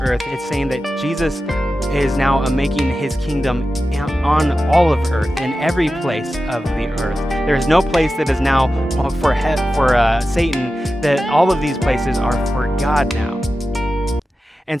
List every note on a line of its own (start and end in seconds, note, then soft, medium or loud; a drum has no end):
0.00 0.15 G1 medium
0.00 4.04 G3 medium
0.00 4.04 D4 medium
0.00 6.30 F4 medium
0.00 0.20 G4 medium
0.00 4.04 A#4 medium
0.06 kick loud
0.06 shaker soft
0.20 0.81 A#4 loud
0.20 finger snap medium
0.20 shaker soft
0.53 kick loud
0.53 closed hi-hat medium
0.53 shaker medium
0.71 shaker soft
0.84 1.49 D5 loud
0.84 shaker soft
1.17 1.31 D1 medium
1.17 closed hi-hat medium
1.17 shaker medium
1.36 shaker soft
1.48 2.73 G1 medium
1.48 1.68 G3 medium
1.48 1.68 A#3 medium
1.48 1.69 D4 medium
1.48 1.69 F4 medium
1.48 1.70 A#4 loud
1.48 2.74 C5 loud
1.48 kick loud
1.48 shaker soft
1.80 1.95 G3 medium
1.80 1.96 A#3 medium
1.80 1.97 D4 medium
1.80 1.97 F4 medium
1.80 1.98 A#4 medium
1.80 closed hi-hat medium
1.80 shaker medium
1.96 4.02 G3 medium
1.96 4.03 A#3 medium
1.96 4.04 D4 medium
2.00 4.05 F4 medium
2.00 4.06 A#4 medium
2.00 shaker soft
2.14 shaker soft
2.46 closed hi-hat medium
2.46 shaker medium
2.65 shaker soft
2.78 2.92 D2 medium
2.78 3.71 A#4 medium
2.78 finger snap medium
2.78 shaker soft
3.10 3.76 G1 medium
3.10 kick medium
3.10 closed hi-hat medium
3.10 shaker medium
3.29 shaker soft
3.43 shaker soft
3.75 4.00 C2 medium
3.75 closed hi-hat medium
3.75 shaker medium
3.93 shaker soft
4.06 5.31 D2 loud
4.06 6.32 D3 medium
4.06 4.35 F3 medium
4.06 6.32 F3 medium
4.06 4.36 A3 medium
4.06 4.36 C4 medium
4.06 6.32 C4 medium
4.06 4.37 D4 medium
4.06 4.40 D4 medium
4.06 4.37 A4 medium
4.06 kick loud
4.06 shaker soft
4.38 4.52 F3 medium
4.38 4.53 A3 medium
4.38 4.53 C4 medium
4.38 4.53 D4 medium
4.38 4.70 F4 medium
4.38 4.54 A4 medium
4.38 closed hi-hat medium
4.38 shaker medium
4.55 4.73 F3 medium
4.55 4.73 A3 medium
4.55 4.73 C4 medium
4.55 4.74 D4 medium
4.55 4.75 A4 medium
4.55 shaker soft
4.73 5.16 A#4 loud
4.73 shaker soft
5.05 closed hi-hat medium
5.05 shaker medium
5.16 5.33 A4 loud
5.22 kick loud
5.22 shaker soft
5.37 5.88 A4 loud
5.37 finger snap medium
5.37 shaker soft
5.69 kick loud
5.69 closed hi-hat medium
5.69 shaker medium
5.87 6.34 F4 loud
5.87 shaker soft
6.02 shaker soft
6.33 6.47 D#1 medium
6.33 7.93 D#3 medium
6.33 7.93 A#3 medium
6.33 6.67 D#4 medium
6.33 7.93 G4 medium
6.33 7.93 D5 medium
6.33 closed hi-hat medium
6.33 shaker medium
6.52 shaker soft
6.64 7.89 D#1 loud
6.64 6.84 D#3 loud
6.64 6.84 G3 medium
6.64 6.85 A#3 medium
6.64 6.85 D4 medium
6.64 7.33 D4 medium
6.64 6.86 G4 loud
6.64 kick loud
6.64 shaker soft
6.96 7.11 D#3 medium
6.96 7.12 G3 medium
6.96 7.13 A#3 medium
6.96 7.13 D4 medium
6.96 7.13 G4 medium
6.96 closed hi-hat medium
6.96 shaker medium
7.12 7.91 D#3 medium
7.12 7.92 G3 medium
7.12 7.93 A#3 medium
7.12 shaker soft
7.17 7.94 D4 medium
7.17 7.94 G4 medium
7.30 7.95 G4 medium
7.30 shaker soft
7.62 closed hi-hat loud
7.62 shaker medium
7.80 shaker soft
7.94 8.08 F1 medium
7.94 9.22 F3 medium
7.94 9.22 C4 medium
7.94 9.23 D#4 medium
7.94 9.23 A4 medium
7.94 8.88 A4 medium
7.94 finger snap medium
7.94 shaker soft
8.26 8.86 C2 medium
8.26 9.27 F4 medium
8.26 kick medium
8.26 closed hi-hat medium
8.26 shaker medium
8.43 8.72 D#3 medium
8.43 8.72 F3 medium
8.43 8.73 A3 medium
8.43 8.73 C4 medium
8.43 8.73 F4 medium
8.43 shaker soft
8.59 shaker soft
8.75 9.04 D#3 medium
8.75 9.05 F3 medium
8.75 9.05 A3 medium
8.75 9.05 C4 medium
8.75 9.06 F4 medium
8.91 9.04 C2 loud
8.91 closed hi-hat medium
8.91 shaker medium
9.09 9.20 F1 medium
9.09 shaker soft
9.22 10.47 G1 loud
9.22 9.52 G3 medium
9.22 14.20 G3 medium
9.22 9.52 A#3 medium
9.22 14.20 A#3 medium
9.22 9.52 D4 medium
9.22 14.20 D4 medium
9.22 14.20 F4 medium
9.22 9.53 F4 medium
9.22 9.57 A4 loud
9.22 9.53 A#4 medium
9.22 kick loud
9.22 closed hi-hat medium
9.22 shaker soft
9.41 closed hi-hat soft
9.55 9.69 G3 medium
9.55 9.69 A#3 medium
9.55 9.70 D4 medium
9.55 9.70 F4 medium
9.55 10.56 G4 loud
9.55 9.70 A#4 medium
9.55 shaker medium
9.73 9.90 G3 medium
9.73 9.90 A#3 medium
9.73 9.91 D4 medium
9.73 9.91 F4 medium
9.73 9.92 A#4 medium
9.73 closed hi-hat soft
9.73 shaker soft
9.88 closed hi-hat medium
9.88 shaker soft
10.21 closed hi-hat soft
10.21 shaker medium
10.38 kick loud
10.38 closed hi-hat soft
10.38 shaker soft
10.53 11.20 F4 loud
10.53 finger snap medium
10.53 closed hi-hat medium
10.53 shaker soft
10.85 kick loud
10.85 closed hi-hat medium
10.85 shaker medium
11.03 closed hi-hat soft
11.03 shaker soft
11.17 11.82 A4 loud
11.17 closed hi-hat medium
11.17 shaker soft
11.49 11.63 D1 medium
11.49 closed hi-hat soft
11.49 shaker medium
11.67 closed hi-hat soft
11.67 shaker soft
11.81 13.05 G1 loud
11.81 12.00 G3 medium
11.81 12.01 A#3 medium
11.81 12.01 D4 medium
11.81 12.02 F4 medium
11.81 12.43 G4 medium
11.81 12.02 A#4 loud
11.81 kick loud
11.81 closed hi-hat medium
11.81 shaker soft
11.99 closed hi-hat soft
12.14 12.28 G3 medium
12.14 12.29 A#3 medium
12.14 12.30 D4 medium
12.14 12.30 F4 medium
12.14 12.30 A#4 medium
12.14 shaker medium
12.29 14.20 G3 medium
12.29 14.20 A#3 medium
12.29 14.20 D4 medium
12.29 closed hi-hat soft
12.29 shaker soft
12.34 14.20 F4 medium
12.34 14.20 A#4 loud
12.46 closed hi-hat medium
12.46 shaker soft
12.79 closed hi-hat soft
12.79 shaker medium
12.96 closed hi-hat soft
12.96 shaker soft
13.11 13.24 D2 medium
13.11 finger snap medium
13.11 closed hi-hat medium
13.11 shaker soft
13.43 14.09 G1 medium
13.43 kick loud
13.43 closed hi-hat medium
13.43 shaker medium
13.61 closed hi-hat soft
13.61 shaker soft
13.75 14.20 A#4 loud
13.75 closed hi-hat medium
13.75 shaker soft
14.07 14.20 C2 medium
14.07 closed hi-hat soft
14.07 shaker medium